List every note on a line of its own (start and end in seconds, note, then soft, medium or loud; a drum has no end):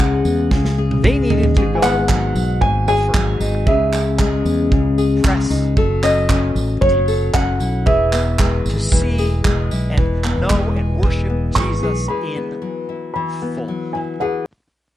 0.00 0.21 C#2 loud
0.00 0.50 C#3 medium
0.00 1.04 G#3 medium
0.00 1.62 C#4 medium
0.00 1.29 E4 medium
0.00 0.78 G#4 medium
0.00 0.60 F#5 medium
0.25 0.49 E2 medium
0.25 tambourine medium
0.51 1.00 C#2 medium
0.51 1.56 C#3 medium
0.51 kick loud
0.51 snare medium
0.65 snare medium
0.78 1.57 G#4 medium
0.91 high tom medium
1.04 1.28 C#2 medium
1.04 2.09 G#3 medium
1.04 kick loud
1.04 mid tom medium
1.30 1.55 D#2 medium
1.30 3.40 D#4 medium
1.30 floor tom loud
1.43 floor tom loud
1.56 2.31 G#1 loud
1.56 2.61 G#2 medium
1.56 2.88 G#4 medium
1.56 kick loud
1.75 1.82 G#5 medium
1.82 3.72 B3 medium
1.82 2.64 F#5 loud
1.82 clap loud
1.82 tambourine medium
2.09 3.13 F#3 medium
2.09 kick loud
2.09 clap loud
2.35 2.59 B1 medium
2.35 tambourine medium
2.61 3.10 G#1 loud
2.61 3.67 G#2 medium
2.61 2.87 G#5 loud
2.61 kick loud
2.88 3.67 G#4 medium
2.88 3.69 G#5 loud
2.88 tambourine medium
3.14 3.38 G#1 loud
3.14 3.72 F#3 medium
3.14 kick loud
3.14 clap loud
3.40 3.64 G#1 medium
3.40 3.97 D#4 medium
3.40 tambourine medium
3.67 4.42 C#2 loud
3.67 4.71 C#3 medium
3.67 4.97 G#4 medium
3.67 4.68 E5 medium
3.67 kick loud
3.93 6.02 C#4 medium
3.93 clap medium
3.93 tambourine medium
4.19 5.23 G#3 medium
4.19 kick loud
4.19 clap loud
4.45 4.69 E2 loud
4.45 tambourine medium
4.72 5.20 C#2 loud
4.72 5.82 C#3 medium
4.72 kick loud
4.98 5.77 G#4 medium
4.98 tambourine medium
5.24 5.48 C#2 loud
5.24 5.76 G#3 medium
5.24 kick loud
5.24 clap loud
5.50 5.75 C#2 medium
5.50 5.82 D#4 medium
5.50 tambourine medium
5.77 6.52 F#1 medium
5.77 6.80 F#3 medium
5.77 7.07 A4 medium
5.77 kick loud
6.03 6.28 C#4 medium
6.03 6.78 D#5 loud
6.03 clap medium
6.03 tambourine medium
6.29 7.33 C#4 medium
6.29 kick loud
6.29 clap loud
6.55 6.80 A1 medium
6.55 tambourine medium
6.81 7.30 F#1 loud
6.81 7.92 F#3 medium
6.81 7.36 C#5 loud
6.81 kick loud
7.08 7.86 A4 medium
7.08 tambourine medium
7.34 7.59 F#1 medium
7.34 7.92 C#4 medium
7.34 7.83 F#5 loud
7.34 kick loud
7.34 clap loud
7.60 7.85 B1 medium
7.60 9.71 E4 medium
7.60 tambourine medium
7.86 8.62 E1 loud
7.86 8.91 E3 medium
7.86 9.18 G#4 medium
7.86 9.40 E5 medium
7.86 kick loud
8.13 10.24 B3 medium
8.13 clap loud
8.13 tambourine medium
8.39 9.44 G#3 medium
8.39 kick loud
8.39 clap loud
8.66 8.90 G#1 medium
8.66 tambourine medium
8.92 9.41 E1 loud
8.92 9.97 E3 medium
8.92 kick loud
9.18 10.76 G#4 medium
9.18 tambourine medium
9.44 9.69 E1 medium
9.44 10.50 G#3 medium
9.44 kick loud
9.44 clap loud
9.71 9.95 B1 medium
9.71 12.65 E4 medium
9.71 tambourine medium
9.97 10.34 E1 medium
9.97 11.03 E3 medium
9.97 kick loud
10.24 11.29 B3 medium
10.24 clap medium
10.38 10.49 E1 medium
10.50 11.52 E1 medium
10.50 11.55 G#3 medium
10.50 kick medium
10.50 clap loud
10.76 11.82 G#4 medium
11.03 12.09 E3 medium
11.03 kick loud
11.30 12.35 B3 medium
11.55 11.80 G#1 medium
11.55 12.61 G#3 medium
11.55 12.10 C#6 medium
11.55 kick loud
11.55 clap loud
11.83 12.07 B1 medium
11.83 12.09 G#4 medium
12.08 13.15 E3 medium
12.08 14.20 G#4 soft
12.08 13.10 B5 medium
12.36 13.41 B3 soft
12.62 13.67 F#3 medium
12.89 13.94 E4 soft
13.14 14.20 E3 medium
13.14 13.96 B5 medium
13.42 14.46 B3 soft
13.68 14.46 F#3 soft
13.93 14.46 E4 soft
13.93 13.99 G#5 medium
14.20 14.46 E3 medium
14.20 14.46 G#4 medium
14.20 14.46 F#5 medium